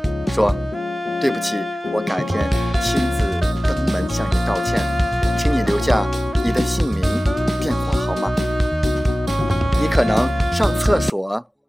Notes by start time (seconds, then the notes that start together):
Already playing: D#4
0.04 C#2 F3 G#3 C#4 F4, kick, closed hi-hat
0.26 B1 C#4, snare, closed hi-hat
0.38 F3 G#3 C#4 F4
0.49 C2 D#4, kick, closed hi-hat
0.72 F3 G#3 C#4 F4
1.05 F3 G#3 C#4 F4
1.27 F3 G#3 C#4 D#4
1.35 F4
1.84 F3 G#3 C#4 G#4
2.07 C#4 C#6, snare
2.17 F3 G#3 C#4 F4, high tom
2.30 C#4 C#6, mid tom
2.41 floor tom
2.51 A#1 F3 A#3 C#4 F4, kick, crash, tambourine
2.74 F3 A#3 C#4 F4 F6, kick, closed hi-hat, tambourine
2.85 A#1, snare
2.96 C#2 F3 A#3 C#4 F4, snare, closed hi-hat, tambourine
3.20 kick, closed hi-hat, tambourine
3.31 F2, closed hi-hat
3.41 A#1 F3 A#3 C#4 D#4 F4 D#6, kick, closed hi-hat, tambourine
3.55 snare
3.64 F3 A#3 C#4 D#4 F4 D#6, kick, closed hi-hat, tambourine
3.76 C#2, closed hi-hat
3.87 snare, closed hi-hat, tambourine
3.98 F3 A#3 C#4 D#4
4.09 A1 C#4 C#6, closed hi-hat, tambourine
4.31 A#1 F3 A#3 C#4 F4 F6, kick, closed hi-hat, tambourine
4.54 F3 A#3 C#4 F4, closed hi-hat, tambourine
4.67 A#1
4.77 C#2 F3 A#3 C#4 F4, snare, closed hi-hat, tambourine
5.00 kick, closed hi-hat, tambourine
5.11 B1, closed hi-hat
5.22 A#1 F3 A#3 C#4 F4, kick, closed hi-hat, tambourine
5.35 snare
5.45 A#1 F3 A#3 C#4 F4, kick, closed hi-hat, tambourine
5.66 A#1 C#4 C#6, snare, closed hi-hat, tambourine
5.78 F3 A#3 C#4 F4
5.89 B1 F#3 B3 C#4 F#4 C#6, kick, closed hi-hat, tambourine
5.97 D#4
6.13 closed hi-hat, tambourine
6.33 F#3 B3 D#4 F4 F#4 F6, kick, closed hi-hat, tambourine
6.46 B1, snare
6.57 B1 F#3 B3 D#4 F#4, snare, closed hi-hat, tambourine
6.80 kick, closed hi-hat, tambourine
6.91 D#2, closed hi-hat
7.02 F#2 F#3 B3 D#4 F#4 D#6, kick, closed hi-hat, tambourine
7.15 snare
7.25 F#3 B3 D#4 F4 D#6, kick, closed hi-hat, tambourine
7.37 B1, closed hi-hat
7.48 snare, closed hi-hat, tambourine
7.59 F#3 B3 D#4 F#4
7.70 A#1 C#4 C#6, open hi-hat, tambourine
7.92 B1 F#3 B3 D#4 F#4 D#6, kick, closed hi-hat, tambourine
8.15 F#3 B3 D#4 F#4, closed hi-hat, tambourine
8.26 B1
8.37 B1 F#3 B3 D#4 F#4, snare, closed hi-hat, tambourine
8.60 kick, closed hi-hat, tambourine
8.72 D#2
8.83 C#2 F#3 B3 D#4 F#4, kick, closed hi-hat, tambourine
8.95 snare
9.05 B1 F#3 B3 D#4 F#4, kick, closed hi-hat, tambourine
9.27 G#1 C#4 C#6, snare, tambourine
9.39 F#3 B3 D#4 F4, high tom
9.49 A1 C#4 C#6, mid tom, tambourine
9.61 floor tom
9.72 A#1 F3 A#3 C#4 F4, kick, crash, tambourine
9.94 F3 A#3 C#4 F4 F6, kick, closed hi-hat, tambourine
10.07 A#1, snare
10.17 C#2 F3 A#3 C#4 F4, snare, closed hi-hat, tambourine
10.40 kick, closed hi-hat, tambourine
10.52 F2, closed hi-hat
10.61 A#1 F3 A#3 C#4 D#4 F4 D#6, kick, closed hi-hat, tambourine
10.75 snare
10.84 F3 A#3 C#4 D#4 F4 D#6, kick, closed hi-hat, tambourine
10.97 C#2